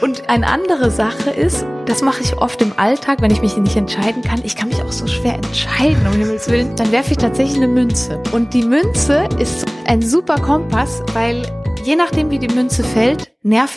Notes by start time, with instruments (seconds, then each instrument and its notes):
Already playing: upright piano E3 A3 B3 C#4 G4, vibraphone C#5 C#6
0.14 closed hi-hat
0.36 vibraphone B4 B5, kick
0.48 vibraphone C#5 C#6, closed hi-hat
0.82 upright piano E3 A3 B3 C#4 G4, kick, closed hi-hat
1.06 vibraphone C#5 C#6
1.20 snare, clap, closed hi-hat
1.42 kick
1.52 upright piano D3 A3 B3 C#4 F#4, closed hi-hat
1.90 vibraphone B4 B5, closed hi-hat
2.25 kick, closed hi-hat
2.49 closed hi-hat
2.60 vibraphone D5 D6, snare, clap, closed hi-hat
2.97 closed hi-hat
3.18 vibraphone B4 B5, kick
3.29 upright piano E3 A3 B3 D4 F#4, vibraphone D5 D6, kick, closed hi-hat
3.65 upright piano E3 A3 B3 D4 F#4, kick, closed hi-hat
3.90 vibraphone A4 A5
4.02 snare, clap, closed hi-hat
4.23 kick, closed hi-hat
4.37 closed hi-hat
4.71 fretless electric bass A1, upright piano E3 A3 B3 C#4 G4, vibraphone B4 B5, kick, closed hi-hat
5.07 kick, closed hi-hat
5.43 vibraphone C#5 C#6, snare, clap, closed hi-hat
5.79 closed hi-hat
6.01 fretless electric bass G1, vibraphone B4 B5, kick
6.12 vibraphone C#5 C#6, closed hi-hat
6.47 fretless electric bass A1, upright piano E3 A3 B3 C#4 G4, kick, closed hi-hat
6.71 vibraphone C#5 C#6
6.85 snare, clap, closed hi-hat
7.07 kick
7.17 fretless electric bass B1, upright piano D3 A3 B3 C#4 F#4, closed hi-hat
7.54 vibraphone B4 B5, closed hi-hat
7.89 kick, closed hi-hat
8.25 vibraphone D5 D6, snare, clap, closed hi-hat
8.62 closed hi-hat
8.82 fretless electric bass B1, vibraphone B4 B5, kick
8.94 fretless electric bass D2, upright piano E3 A3 B3 D4 F#4, vibraphone D5 D6, kick, closed hi-hat
9.30 fretless electric bass E2, upright piano E3 A3 B3 D4 F#4, kick, closed hi-hat
9.53 vibraphone A4 A5
9.67 snare, clap, closed hi-hat
9.89 kick
10.02 closed hi-hat
10.35 fretless electric bass A1, upright piano E3 A3 B3 C#4 G4, vibraphone B4 B5, kick, closed hi-hat
10.72 kick, closed hi-hat
11.07 vibraphone C#5 C#6, snare, clap, closed hi-hat
11.44 closed hi-hat
11.65 fretless electric bass G1, vibraphone B4 B5, kick
11.77 vibraphone C#5 C#6, closed hi-hat
12.11 fretless electric bass A1, upright piano E3 A3 B3 C#4 G4, kick, closed hi-hat
12.35 vibraphone C#5 C#6
12.49 snare, clap, closed hi-hat
12.72 kick
12.82 fretless electric bass B1, upright piano D3 A3 B3 C#4 F#4, closed hi-hat
13.19 vibraphone B4 B5, closed hi-hat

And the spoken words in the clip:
und eine andere Sache ist, das mache ich oft im Alltag, wenn ich mich nicht entscheiden kann. Ich kann mich auch so schwer entscheiden, um Himmels Willen. Dann werfe ich tatsächlich eine Münze. Und die Münze ist ein super Kompass, weil je nachdem, wie die Münze fällt, nerv